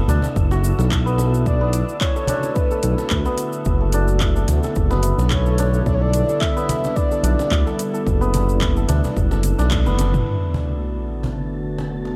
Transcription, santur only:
Already playing: B3 F#4 A4
0.09 D4
0.51 F#4
0.79 A4
1.06 B3
1.61 B3
2.16 A4
2.29 D4
2.71 A4
2.98 A4
3.26 B3
3.81 A4
3.94 D4
4.36 A4
4.64 A4
4.91 B3
5.46 A4
5.59 D4
6.02 A4
6.29 A4
6.56 B3
7.12 A4
7.24 D4
7.67 A4
7.94 A4
8.21 B3
8.77 A4
8.89 D4
9.31 A4
9.59 D4
9.86 B3

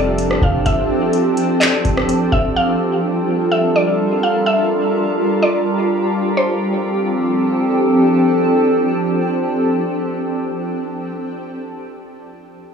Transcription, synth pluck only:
Already playing: D5
0.43 F5
0.66 E5
1.60 D5
2.32 E5
2.56 F5
3.52 E5
3.76 D5
4.23 F5
4.46 E5
5.43 D5
6.37 C5

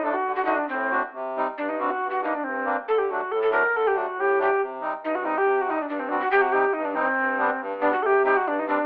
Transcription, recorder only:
0.03 D4
0.14 F#4
0.35 F#4
0.45 D#4
0.56 D4
0.69 C4
1.58 D4
1.69 D#4
1.80 D4
1.90 F#4
2.10 F#4
2.24 D#4
2.35 D4
2.44 C4
2.88 A4
2.98 G4
3.10 F#4
3.32 A4
3.42 A4
3.52 A#4
3.76 A4
3.87 G4
3.97 F#4
4.20 G4
4.42 G4
5.04 D#4
5.15 F#4
5.25 D#4
5.38 G4
5.61 F#4
5.71 D#4
5.82 D4
5.89 D4
5.99 C4
6.09 D4
6.20 F#4
6.31 G4
6.41 F#4
6.52 G4
6.73 D#4
6.85 D4
6.95 C4
7.81 D4
7.93 F#4
8.03 G4 A4
8.25 G4
8.37 F#4
8.48 D4
8.59 D#4
8.69 D4

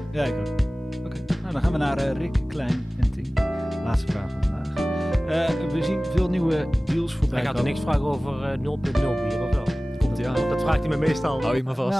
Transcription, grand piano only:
0.18 A#4
0.24 D#4 B4
1.64 F#3 A3 D#4
3.37 G3 D4 F#4 G4 E5
4.76 F#3 G3 D4 F#4 D5
5.12 E4 C5
5.47 D4 B4
5.81 D#4 C5
6.17 D#3 A#3 D4
7.57 G3 A3 D#4
8.95 F4 D5
10.01 A3 C4 D4
10.35 F4 C5
11.05 C4 A4
11.40 D4 B4

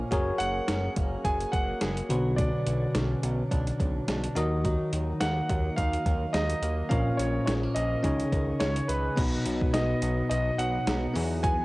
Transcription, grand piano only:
0.38 F#5
1.25 G#5
1.52 F#5
2.36 D5
5.20 F#5
5.76 F5
6.33 D#5
6.89 F5
7.17 C#5
7.46 C#5
7.75 D#5
8.60 C#5
8.88 B4
9.73 D#5
10.30 D#5
10.58 F#5
11.43 G#5

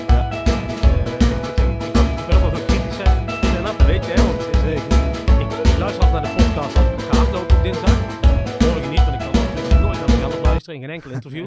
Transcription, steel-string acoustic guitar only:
0.09 E3 G#3 B3 E4
0.31 E3 G#3 B3 E4
0.45 E2 B2 E3 G#3 B3 E4
0.68 E3 G#3 B3 E4
0.83 E2 B2 E3 G#3 B3 E4
1.05 E3 G#3 B3 E4
1.20 E2 B2 E3 G#3 B3 E4
1.42 E3 G#3 B3 E4
1.57 E3 G#3 B3 E4
1.80 E3 G#3 B3 E4
1.94 E2 B2 E3 G#3 B3 E4
2.16 E3 G#3 B3 E4
2.31 E2 B2 E3 G#3 B3 E4
2.54 E3 G#3 B3 E4
2.69 E2 B2 E3 G#3 B3 E4
2.91 E3 G#3 B3 E4
3.05 E3 G#3 B3 E4
3.27 E3 G#3 B3 E4
3.43 E2 B2 E3 G#3 B3 E4
3.64 E3 G#3 B3 E4
3.79 E2 B2 E3 G#3 B3 E4
4.01 E3 G#3 B3 E4
4.17 E2 B2 E3 G#3 B3 E4
4.38 E3 G#3 B3 E4
4.53 E3 G#3 B3 E4
4.76 E3 G#3 B3 E4
4.90 E2 B2 E3 G#3 B3 E4
5.13 E3 G#3 B3 E4
5.28 A2 E3 A3 C#4 E4
5.50 A3 C#4 E4
5.64 A2 E3 A3 C#4 E4
5.86 A3 C#4 E4
6.01 E3 A3 C#4 E4
6.23 A3 C#4 E4
6.38 A2 E3 A3 C#4 E4
6.60 A3 C#4 E4
6.75 A2 E3 G3 C4 E4
6.97 G3 C4 E4
7.12 A2 E3 G3 C4 E4
7.34 G3 C4 E4
7.49 E3 G3 C4 E4
7.71 G3 C4 E4
7.86 A2 E3 G3 C4 E4
8.09 G3 C4 E4
8.24 E2 B2 E3 G#3 B3 E4
8.45 E3 G#3 B3 E4
8.60 E2 B2 E3 G#3 B3 E4
8.83 E3 G#3 B3 E4
8.98 G#3 B3
9.20 E3 G#3 B3 E4
9.34 E2 B2 E3 G#3 B3 E4
9.55 E3 G#3 B3 E4
9.71 E2 B2 E3 G#3 B3 E4
9.93 E3 G#3 B3 E4
10.07 E2 B2 E3 G#3 B3 E4
10.30 E3 G#3 B3 E4
10.44 E3 G#3 B3 E4

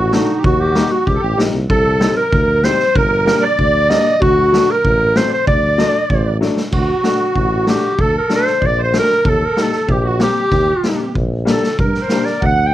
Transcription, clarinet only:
Already playing: F#4
0.14 D#4
0.45 F#4
0.61 G4
0.92 F#4
1.07 G4
1.70 A4
2.17 A#4
2.64 C5
2.96 A#4
3.44 D5
3.90 D#5
4.22 F#4
4.71 A#4
5.17 C5
5.33 C5
5.48 D5
6.74 F#4
7.70 G4
8.01 A4
8.18 A#4
8.35 C5
8.66 D5
8.84 C5
8.99 A#4
9.29 A4
9.45 A#4
9.63 A4
9.92 G4
10.09 F#4
10.24 G4
11.51 A4
11.80 A#4
12.02 C5
12.25 D5
12.46 F#5
12.67 G5

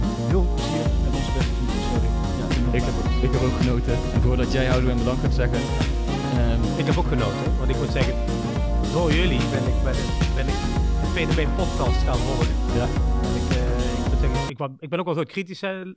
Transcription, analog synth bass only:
0.03 A#2
0.18 A#2
0.30 A#1
0.58 A#2
0.73 A#2
0.85 D#2
1.13 D#1
1.28 D#1
1.41 D#2
1.68 D#1
1.83 D#1
1.96 D#2
2.24 D#1
2.38 D#1
2.51 D#2
2.78 D#1
2.93 D#1
3.06 D#2
3.33 D#1
3.48 D#1
3.60 D#2
3.88 D#1
4.03 D#1
4.16 D#2
4.43 D#1
4.58 D#1
4.71 D#2
4.98 D#1
5.13 D#1
5.26 C#2
5.53 C#3
5.68 C#3
5.81 C#2
6.08 C#3
6.23 C#3
6.36 C#2
6.63 C#3
6.78 C#3
6.91 C#2
7.18 C#3
7.33 C#3
7.46 A#1
7.74 A#2
7.88 A#2
8.01 A#1
8.28 A#2
8.44 A#2
8.56 A#1
8.83 A#2
8.98 A#2
9.11 A#1
9.38 A#2
9.54 A#2
9.66 D#2
9.93 D#1
10.09 D#1
10.21 D#2
10.48 D#1
10.64 D#1
10.76 D#2
11.04 D#1
11.19 D#1
11.31 D#2
11.59 D#1
11.74 D#1
11.86 D#2
12.14 D#1
12.28 D#1
12.41 D#2
12.68 D#1
12.84 D#1
12.96 D#2
13.24 D#1
13.39 D#1
13.51 D#2
13.79 D#1
13.94 D#1
14.06 C#2
14.34 C#3

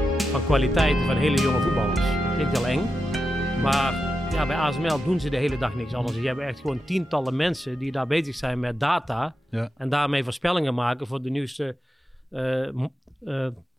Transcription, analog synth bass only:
Already playing: D#2
0.78 F1
1.67 F1
1.96 F1
2.84 G1
3.14 F1
4.02 F1
4.60 F1
5.49 D#2
6.37 D#2
6.67 D#2
7.55 G#1
7.84 A#1
8.72 A#1
9.32 A#1

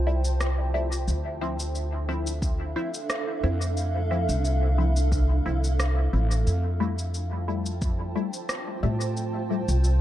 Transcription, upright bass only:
Already playing: C2
1.08 D2
3.44 F2
4.29 C2
5.46 C2
6.13 A1
6.47 F2
8.83 A2
9.68 C2

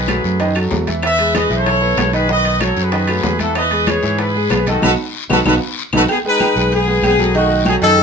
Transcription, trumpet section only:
Already playing: G#4 B4
1.04 B4 E5
1.34 B4 D#5
1.57 A4 C#5
2.15 G#4 B4
2.31 B4 D#5
2.62 A4 C#5
2.83 G#4 B4
3.41 F#4 A4
3.56 B4 D#5
3.88 G#4 C#5
4.20 G#4 B4
4.68 F#4 A4
4.84 F#4 A4 B4
5.30 F#4 A4 B4
5.47 F#4 A4 B4
5.95 F#4 A4 B4

